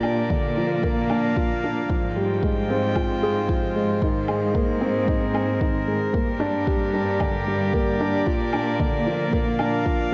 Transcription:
Already playing: A#2 A#3 F4 G4 A#4 D5
0.03 D4, low woodblock
0.30 D3, kick
0.57 F3
0.72 F5
0.83 A#3, kick
1.10 D4, low woodblock
1.36 F4, kick
1.64 D4
1.89 G#2 F3 G#3, kick
2.03 C5
2.09 F4 G5
2.16 G3
2.43 G#3, kick
2.70 C4
2.96 F4, kick, low woodblock
3.23 G#4
3.49 F3, kick
3.76 G#3
4.02 G#2 D#3, kick
4.11 G#4
4.28 G#3, low woodblock
4.55 A#3 A#4, kick
4.81 C4
5.08 D#4, kick
5.34 C4, low woodblock
5.61 D#3, kick
5.87 G#3
6.13 G2 G3 A#3, kick
6.20 G4
6.35 D5
6.40 D4
6.67 G4, kick
6.94 D4
7.20 D3, kick, low woodblock
7.47 G3
7.73 A#3, kick
8.01 D4
8.26 A#2 A#3 F4, kick
8.53 D4, low woodblock
8.80 D3, kick
9.06 F3
9.21 F5
9.33 A#3, kick
9.59 D4, low woodblock
9.85 F4, kick

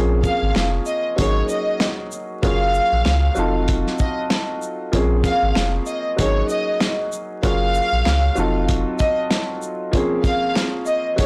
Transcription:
Already playing: A#1 F3 A#3 C4 C#4 G#4
0.23 F5, kick, shaker
0.42 G#1
0.55 F1, finger snap, snare, closed hi-hat
0.86 D#5, shaker
1.16 G#1 F#3 A#3 C#4 D#4 G#4 C#5, kick, closed hi-hat
1.49 D#5, shaker
1.80 finger snap, snare, closed hi-hat
2.12 shaker
2.42 F#1 F#3 A#3 C#4 F4 G#4 F5, kick, closed hi-hat
2.74 shaker
2.92 A#1
3.05 C#2, finger snap, snare, closed hi-hat
3.35 F1 F#3 C4 D#4 F4, shaker
3.39 A4
3.68 kick, closed hi-hat
3.87 snare
3.99 D#5, kick, shaker
4.30 finger snap, snare, closed hi-hat
4.62 shaker
4.92 A#1 F3 A#3 C4 C#4, kick, closed hi-hat
4.96 G#4
5.24 F5, kick, closed hi-hat, shaker
5.42 G#1
5.55 F1, finger snap, snare, closed hi-hat
5.86 D#5, shaker
6.16 G#1 F#3 A#3 C#4 D#4 C#5, kick, closed hi-hat
6.20 G#4
6.49 D#5, shaker
6.80 finger snap, snare, closed hi-hat
7.12 shaker
7.43 F#1 F#3 A#3 C#4 F4 G#4 F5, kick, closed hi-hat
7.75 shaker
7.92 A#1
8.05 C#2, finger snap, snare, closed hi-hat
8.35 F1 F#3 C4 D#4 F4, shaker
8.39 A4
8.68 kick, closed hi-hat
8.99 D#5, kick, closed hi-hat, shaker
9.31 finger snap, snare, closed hi-hat
9.62 shaker
9.91 F3 A#3 C4 C#4, kick, closed hi-hat
9.96 G#4
10.24 F5, kick, closed hi-hat, shaker
10.55 finger snap, snare, closed hi-hat
10.86 D#5, shaker
11.16 F#3 A#3 C#4 D#4 C#5, kick, closed hi-hat
11.20 G#4

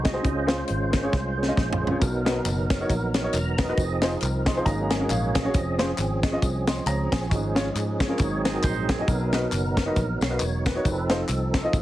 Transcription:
Already playing: C2 G#3 D#4 F#4
0.03 G#4 D#5, kick, snare, closed hi-hat
0.12 D#4 F#4 G#4 C5
0.22 C#2 C#3 G#3 C#4 F4 C5, kick, closed hi-hat
0.46 C#4 F4 G#4 C5, snare, closed hi-hat
0.68 G#1, closed hi-hat
0.90 G#4 A#4, kick, snare, closed hi-hat
1.02 C#4 F4 G#4 C#5
1.13 C2, kick, snare
1.37 G#4 C#5
1.43 snare
1.47 C#4 F4 G#4 D#5
1.57 A#1, kick, snare
1.73 floor tom
1.82 G#4 C#5
1.87 C#4 F4 G#4, floor tom
1.91 C#5
2.00 B1 B2 F#3 B3 D#4 A#4, kick, closed hi-hat, tambourine
2.25 D#4 F#4 A#4 B4, snare, closed hi-hat, tambourine
2.45 F#1, clap, closed hi-hat, tambourine
2.70 A#4 C#5, kick, snare, closed hi-hat, tambourine
2.80 D#4 F#4 A#4 C#5
2.90 A#1, kick, closed hi-hat, tambourine
3.14 A#4 C#5, snare, closed hi-hat, tambourine
3.23 D#4 F#4 A#4 C#5
3.33 E1 A#5, clap, closed hi-hat, tambourine
3.57 A#4 B4 D#5, kick, snare, closed hi-hat, tambourine
3.68 D#4 F#4 A#4 B4
3.77 F1 F3 C4 D#4 F#4, kick, closed hi-hat, tambourine
3.83 G#4
4.02 D#4 F4 G#4 C5, snare, closed hi-hat, tambourine
4.21 C2 A#4, clap, closed hi-hat, tambourine
4.46 G#4 D#5 C6, kick, snare, closed hi-hat, tambourine
4.56 D#4 F4 G#4 C5
4.65 G#1 G#2 F#3 A#3 C#4 G#4 A#5, kick, closed hi-hat, tambourine
4.89 G#4 A#4 G#5, snare, closed hi-hat, tambourine
5.00 C#4 F#4 G#4 A#4
5.10 A#1 C#5 F5, clap, closed hi-hat, tambourine
5.34 G#4 A#4 D#5, kick, snare, closed hi-hat, tambourine
5.44 C#4 F#4 G#4 C#5
5.54 F1 E3 C4 C#4 G#4, kick, closed hi-hat, tambourine
5.60 F3
5.78 C#4 F4 G#4 C5, snare, closed hi-hat, tambourine
5.98 G#1, clap, closed hi-hat, tambourine
6.22 G#4 D#5, kick, snare, closed hi-hat, tambourine
6.32 C#4 F4 G#4 D#5
6.42 C2, kick, closed hi-hat, tambourine
6.67 D#5 C6, snare, closed hi-hat, tambourine
6.86 C#2 C#5 A#5, clap, closed hi-hat, tambourine
7.12 A#1 C5 G#5, kick, snare, closed hi-hat, tambourine
7.28 G#1 G#2 F3 G#3 C#4 F#4, kick, closed hi-hat
7.33 G#4, tambourine
7.55 C#4 F4 G#4 C#5, snare, closed hi-hat, tambourine
7.74 G#2 G#4, clap, closed hi-hat, tambourine
7.99 G#4 C#5, kick, snare, closed hi-hat, tambourine
8.08 C#4 F4 G#4 A#4
8.17 G#1 G#2 F#3 C4 D#4 G#4, kick, clap, closed hi-hat, tambourine
8.45 C4 G#4 C5, snare, closed hi-hat, tambourine
8.54 D#4 F#4 G#4 A#4
8.63 A#1 D#4 C5, kick, clap, closed hi-hat, tambourine
8.89 C4 G#4 A#4, kick, snare, closed hi-hat, tambourine
8.99 D#4 F#4 G#4 D#5
9.08 B1 B2 F#3 B3 D#4 A#4, kick, closed hi-hat, tambourine
9.33 D#4 F#4 A#4 B4, snare, closed hi-hat, tambourine
9.52 F#1, clap, closed hi-hat, tambourine
9.76 A#4 B4, kick, snare, closed hi-hat, tambourine
9.86 D#4 F#4 A#4 B4
9.96 A#1, kick, closed hi-hat, tambourine
10.21 B1 A#4 C#5 F5, snare, closed hi-hat, tambourine
10.29 D#4 F#4 A#4 B4
10.40 E1 C#5, clap, closed hi-hat, tambourine
10.65 A#4 B4, kick, snare, closed hi-hat, tambourine
10.75 D#4 F#4 A#4 C#5
10.85 F1 F3 C4 D#4 F#4, kick, closed hi-hat, tambourine
10.90 A4
11.10 D#4 F4 A4 C5, snare, closed hi-hat, tambourine
11.29 C2, clap, closed hi-hat, tambourine
11.53 A4 C5, kick, snare, closed hi-hat, tambourine
11.63 D#4 F4 A4 D#5
11.73 A1, kick, closed hi-hat, tambourine

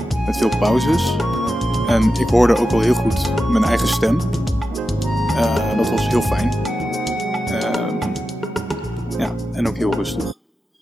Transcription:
Already playing: G#3
0.10 A#1 C#3 A#3 G#5, kick, closed hi-hat, shaker
0.26 shaker
0.34 A#3 C#4 F4
0.39 G#4 C5, shaker
0.52 A#1, closed hi-hat, high conga, low woodblock, shaker
0.65 A#5, closed hi-hat, shaker
0.80 shaker
0.92 F1, low conga, shaker
1.04 A#3 C#4 F4 G#4 D#5, closed hi-hat, shaker
1.17 A#1 A#3 C#4 F4 G#4 C5 C#6, cross-stick, closed hi-hat, low woodblock, shaker
1.33 high conga, shaker
1.43 A#3 C#4 F4
1.47 G#4 C5 C6, low conga, shaker
1.61 A#1, closed hi-hat, shaker
1.74 closed hi-hat, high conga, shaker
1.88 A#1, kick, low woodblock, shaker
2.01 A#5, low conga, shaker
2.16 closed hi-hat, shaker
2.28 A#1 C#4 G#5, kick, closed hi-hat, shaker
2.43 high conga, shaker
2.54 A#3 C#4 F4 G#4 C5, low woodblock, shaker
2.70 A#1, closed hi-hat, high conga, shaker
2.83 closed hi-hat, shaker
2.98 shaker
3.10 F1, kick, low conga, shaker
3.23 A#3 C#4 F4 G#4 C5, closed hi-hat, low woodblock, shaker
3.38 A#1 C#6, kick, cross-stick, closed hi-hat, shaker
3.53 shaker
3.63 A#3 C#4 F4 G#4 C5, kick, low conga, shaker
3.77 A#1 A#3 C#4 F4 G#4 C5, closed hi-hat, high conga, shaker
3.93 closed hi-hat, low woodblock, shaker
4.07 A#1, shaker
4.19 low conga, shaker
4.33 closed hi-hat, high conga, shaker
4.47 G#1 C3 F#3 G#3, kick, closed hi-hat, shaker
4.62 low woodblock, shaker
4.71 A#3 D#4 F#4
4.75 G#4 C5, shaker
4.89 G#1, closed hi-hat, high conga, shaker
5.02 A#5, closed hi-hat, shaker
5.17 shaker
5.29 D#2, low conga, low woodblock, shaker
5.41 A#3 D#4 F#4 G#4 F5, closed hi-hat, shaker
5.54 G#1 A#3 D#4 F#4 G#4 C5 G#5, cross-stick, closed hi-hat, shaker
5.71 high conga, shaker
5.80 A#3 D#4 F#4, low conga
5.84 G#4 C5, shaker
5.98 G#1, closed hi-hat, low woodblock, shaker
6.10 closed hi-hat, high conga, shaker
6.25 G#1, kick, shaker
6.38 low conga, shaker
6.52 closed hi-hat, shaker
6.65 F#5, closed hi-hat, low woodblock, shaker
6.80 high conga, shaker
6.90 A#3 D#4 F#4 G#4 C5, shaker
7.07 closed hi-hat, high conga, shaker
7.20 closed hi-hat, shaker
7.34 low woodblock, shaker
7.47 low conga, shaker
7.59 A#3 D#4 F#4 G#4 C5, closed hi-hat, shaker
7.74 cross-stick, closed hi-hat, shaker
7.89 shaker
8.02 low conga, low woodblock, shaker
8.15 closed hi-hat, high conga, shaker
8.29 closed hi-hat, shaker
8.43 cross-stick, shaker
8.56 cross-stick, low conga, shaker
8.70 cross-stick, closed hi-hat, high conga, low woodblock, shaker
8.84 A#1 C#3 G#3 A#3, shaker
8.97 high conga, shaker
9.07 A#3 C#4 F4
9.11 G#4 C5, shaker
9.24 high conga, low woodblock, shaker
9.39 shaker
9.53 shaker
9.65 low conga, shaker
9.77 A#3 C#4 F4 G#4 D#5, shaker
9.90 A#3 C#4 F4 G#4, cross-stick, low woodblock, shaker
9.94 C5
10.06 high conga, shaker
10.16 A#3 C#4 F4, low conga
10.20 G#4 C5, shaker

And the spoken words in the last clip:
met veel pauzes. En ik hoorde ook wel heel goed mijn eigen stem. Uh, dat was heel fijn. Um, ja, en ook heel rustig.